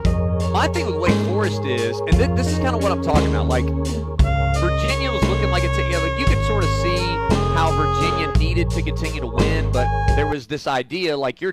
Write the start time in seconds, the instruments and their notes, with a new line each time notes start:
0.03 fingered electric bass F2, tonewheel organ G#4 A#4 C#5, clean electric guitar D#5, kick, closed hi-hat
0.40 clean electric guitar C#5, closed hi-hat
0.74 clean electric guitar A#4, closed hi-hat
1.07 fingered electric bass G#2, clean electric guitar A#3 C#4 G#4 C5, snare, closed hi-hat
1.44 closed hi-hat
1.78 closed hi-hat
2.12 fingered electric bass F2, clean electric guitar F4, kick, closed hi-hat
2.46 clean electric guitar D#4, closed hi-hat
2.80 clean electric guitar C#4, closed hi-hat
3.14 fingered electric bass D#2, clean electric guitar A#3 C#4 G#4 C5, snare, closed hi-hat
3.50 closed hi-hat
3.85 closed hi-hat
4.18 fingered electric bass C#2, tonewheel organ C#4 G#4 A#4 C#5, kick, closed hi-hat
4.24 harmonica F5
4.54 harmonica D#5, closed hi-hat
4.88 harmonica C#5, closed hi-hat
5.22 fingered electric bass C2, clean electric guitar A#3 C#4 G#4 C5, snare, closed hi-hat
5.57 closed hi-hat
5.92 closed hi-hat
6.27 fingered electric bass G#1, kick, closed hi-hat
6.61 closed hi-hat
6.96 harmonica A#4, closed hi-hat
7.29 fingered electric bass F1, clean electric guitar A#3 C#4 G#4 C5, snare, closed hi-hat
7.35 harmonica G#4
7.66 harmonica G#4, closed hi-hat
8.01 snare, closed hi-hat
8.35 fingered electric bass A#1, tonewheel organ G#4 A#4 C#5, kick, closed hi-hat
8.70 closed hi-hat
9.04 closed hi-hat
9.37 fingered electric bass G#1, clean electric guitar A#3 C#4 G#4 C5, snare, closed hi-hat
9.73 closed hi-hat
9.78 harmonica G#5
10.08 kick, closed hi-hat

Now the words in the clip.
My thing with Wake Forest is, and th- this is kind of what I'm talking about. Like w- Virginia was looking like a t- you know, like you could sort of see how Virginia needed to continue to win, but there was this idea, like you're